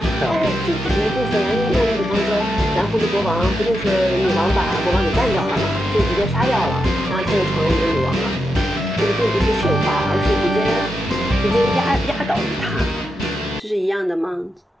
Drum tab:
CC |----------------|x---------------|----------------|x---------------|
HH |o---o---o---o---|----o---o---o---|o---o---o---o---|----o---o---o---|
SD |o---o---o---o---|o---o---o---o---|o---o---o---o---|o---o---o---o---|
BD |o-------o-------|o-------o-------|o---------o---o-|o-------o-------|

CC |----------------|x---------------|----------------|x---x---x---x---|
HH |o---o---o---o---|----o---o---o---|o---o---o-------|----------------|
SD |o---o---o---o---|o---o---o---o---|o---o---o---oooo|o---o---o---o---|
BD |o-------o-------|o-------o-------|o---------o-----|o-------o-------|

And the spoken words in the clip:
但是这只是一部分呀，你那你比方说蓝胡子国王，不就是女王把国王给干掉了吗？就直接杀掉了，然后他就成为一个女王了，就是并不是驯化，而是直接。直接压压倒于他，这是一样的吗？